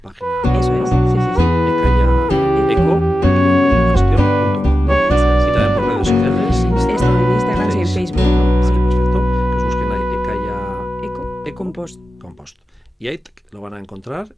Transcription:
0.22 B4
0.44 B1 B2 F#3 B3 D4 F#4
0.91 B1 F#3 B3 D4 F#4
1.16 F#4
1.37 E2 E3 B3 E4 G#4 B4
1.84 B1 E3 B3 E4 G#4
2.06 B4
2.30 C#2 C#3 E3 C#4 E4 G4
2.75 E2 E3 C#4 E4 G4
3.00 G4
3.22 F#2 C#3 F#3 B3 C#4 F#4 C#5
3.70 A#1 F#3 A#3 C#4 F#4
3.94 F#1 F#3 A#3 C#4 F#4
4.17 G2 D3 G3 B3 D4 G4 B4
4.64 C#2 G3 B3 D4 G4
4.88 G3 B3 D4 G4 C#5
5.10 B1 B2 F#3 B3 D4 F#4 D5
5.57 G1 F#3 B3 D4 F#4
5.79 F#4 B4
5.83 B3 D4
5.97 F#4 G4
6.03 F#1 F#2 C#3 E3 C#4 F#4
6.07 A#3
6.49 A#1 E3 A#3 C#4 F#4
6.71 A#4
6.76 E3 A#3 C#4 F#4
6.97 B1 B2 B4
7.01 F#3 B3 D4 F#4
7.54 F#2 F#3 B3 D4 F#4
8.13 B1 B2 B4
8.17 F#3 B3
8.24 D4 F#4

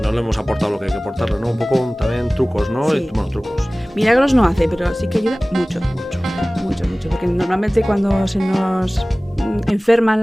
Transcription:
Already playing: C3 C#3 A#3 G#4 C#5
0.03 A#1, kick, closed hi-hat, tambourine
0.32 kick, closed hi-hat, tambourine
0.46 C#2 D#5
0.59 snare, closed hi-hat, tambourine
0.88 F5, kick, closed hi-hat, tambourine
1.03 closed hi-hat
1.16 F2 C#5, snare, closed hi-hat, tambourine
1.31 kick, tambourine
1.44 A#2, snare, closed hi-hat, tambourine
1.60 E5, snare, tambourine
1.74 snare, closed hi-hat, tambourine
2.02 A#1 D#5, kick, open hi-hat, tambourine
2.16 E1, tambourine
2.30 F2 D#3 G#3 C4 F4, kick, closed hi-hat, tambourine
2.58 C5, kick, closed hi-hat, tambourine
2.87 snare, closed hi-hat, tambourine
3.03 muted fingered electric bass stroke
3.15 C2, kick, snare, closed hi-hat, tambourine
3.30 closed hi-hat
3.44 A#4, muted fingered electric bass stroke, snare, closed hi-hat, tambourine
3.58 A#1 G#4, kick
3.71 F4, snare, closed hi-hat, tambourine
3.86 snare, tambourine
4.01 snare, closed hi-hat, tambourine
4.15 F4
4.28 G#1 G#4, open hi-hat, tambourine
4.44 E2, kick
4.56 F2 A#4, kick, closed hi-hat, tambourine
4.85 C5, kick, closed hi-hat, tambourine
4.99 F2
5.12 snare, closed hi-hat, tambourine
5.26 C4
5.41 D#5, kick, snare, closed hi-hat, tambourine
5.55 C4, closed hi-hat
5.68 F3, snare, closed hi-hat, tambourine
5.81 C3 C4, kick, tambourine
5.97 C5, snare, closed hi-hat, tambourine
6.11 F2 D#5, snare, tambourine
6.24 F3 C4, snare, tambourine
6.38 F2 F5, snare
6.55 snare, tambourine
6.67 F2, snare, tambourine
6.81 F#1 F#3 G#3 A#3 F#4, kick, crash
7.10 G#4 A#4 F5, kick, closed hi-hat
7.26 A#1, closed hi-hat
7.39 G#4 A#4 F5, snare, closed hi-hat
7.55 muted fingered electric bass stroke
7.68 C#2, muted hollow-body jazz guitar stroke, kick, snare, closed hi-hat
7.81 C#4 G#4 A#4 F5, closed hi-hat
7.97 muted hollow-body jazz guitar stroke, muted fingered electric bass stroke, closed hi-hat
8.10 A#1 C#4 G#4 A#4 F5, kick
8.24 muted hollow-body jazz guitar stroke, snare, closed hi-hat
8.39 C#4, muted hollow-body jazz guitar stroke, snare
8.53 G#4 A#4 F5, snare, closed hi-hat
8.82 A#1, muted hollow-body jazz guitar stroke, open hi-hat
8.97 F1 G#4 A#4 F5, kick
9.09 F#1 F4, kick, closed hi-hat
9.38 G#4 A#4 F5, kick, closed hi-hat
9.54 A#1
9.67 G#4

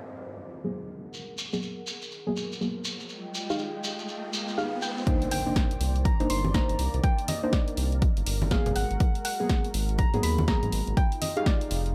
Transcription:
Already playing: D#3 A#3 C4 D#4 C5 D#5 D6, downlifter
0.64 F#3 A#3 B3 G#4
0.89 G#4 A#4 F#5
1.13 riser, shekere
1.38 shekere
1.53 F#3 A#3 B3 G#4, shekere
1.62 shekere
1.87 shekere
2.02 shekere
2.12 shekere
2.27 F#3 A#3 B3 G#4
2.37 shekere
2.52 shekere
2.61 F#3 A#3 B3 G#4, shekere
2.85 shekere
3.00 shekere
3.09 G#3 F4 D#5 G5, shekere
3.34 shekere
3.50 D#4 G4 G#4 F5, shekere
3.59 shekere
3.84 shekere
3.99 shekere
4.09 shekere
4.33 shekere
4.48 shekere
4.58 D#4 G4 G#4 F5, shekere
4.82 G5, shekere
4.97 shekere
5.07 D#3 A#3 D4 D#4 C5 D5, kick, closed hi-hat, impact
5.22 closed hi-hat
5.31 G5, open hi-hat
5.46 A#3 D4 D#4 C5
5.56 kick, snare, closed hi-hat
5.71 closed hi-hat
5.81 C2, open hi-hat
5.96 closed hi-hat
6.05 A#5, kick, closed hi-hat, high conga
6.20 G1 A#3 D4 D#4 C5, closed hi-hat
6.30 G1 C6, open hi-hat
6.44 high conga
6.54 A#3 D4 D#4 C5 A#5, kick, snare, closed hi-hat
6.69 G1, closed hi-hat, high conga
6.79 C2, open hi-hat
6.94 C2, closed hi-hat
7.04 A#4 G5, kick, closed hi-hat
7.19 closed hi-hat
7.28 D#5, open hi-hat, high conga
7.43 A#3 D4 D#4 C5
7.53 D5, kick, snare, closed hi-hat
7.68 closed hi-hat
7.77 C2, open hi-hat
7.92 closed hi-hat
8.02 kick, closed hi-hat
8.17 G1, closed hi-hat
8.27 G1, open hi-hat
8.42 high conga
8.51 F#3 A#3 B3 G#4 F5, kick, snare, closed hi-hat
8.66 G1, closed hi-hat, low conga
8.76 G#1 G#3 F#4 F#5, open hi-hat
8.91 G#1, closed hi-hat
9.00 kick, closed hi-hat
9.15 closed hi-hat
9.25 F#5, open hi-hat
9.40 F#3 A#3 B3 G#4
9.49 kick, snare, closed hi-hat
9.64 closed hi-hat
9.74 G#1, open hi-hat
9.89 closed hi-hat
9.98 A#5, kick, closed hi-hat, high conga
10.14 G#2 F#3 A#3 B3 G#4, closed hi-hat
10.23 D#2 B5, open hi-hat
10.38 high conga
10.48 F#3 A#3 B3 G#4 A#5, kick, snare, closed hi-hat
10.63 G#2, closed hi-hat, high conga
10.72 G#1, open hi-hat
10.87 G#1, closed hi-hat
10.97 D#4 F4 G5, kick, closed hi-hat
11.12 closed hi-hat
11.22 D#5, open hi-hat, high conga
11.36 D#4 G4 G#4 F5, closed hi-hat
11.46 D5, kick, snare, closed hi-hat
11.61 closed hi-hat
11.71 F1, open hi-hat
11.86 closed hi-hat

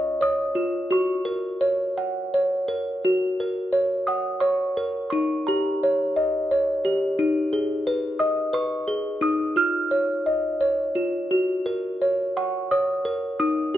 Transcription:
Already playing: C#4 F4 C#5 D#5 C#6
0.21 C#5 D#6
0.55 F4
0.91 F#4 C#6
1.25 A#4
1.61 C#5
1.98 F#5
2.34 C#5
2.68 A#4
3.05 F#4
3.40 A#4
3.73 C#5
4.07 F#5 D#6
4.40 C#5 C#6
4.77 A#4
5.10 D#4 C#6
5.47 G4 A#5
5.83 C#5
6.16 D#5
6.51 C#5
6.85 G4
7.19 D#4
7.53 G#4
7.87 B4
8.19 D#5 D#6
8.53 B4 C#6
8.88 G#4
9.21 D#4 D#6
9.56 F4 F6
9.91 C#5
10.26 D#5
10.61 C#5
10.95 F4
11.31 F#4
11.66 A#4
12.02 C#5
12.37 F#5 C#6
12.71 C#5 D#6
13.05 A#4
13.40 D#4 D#6

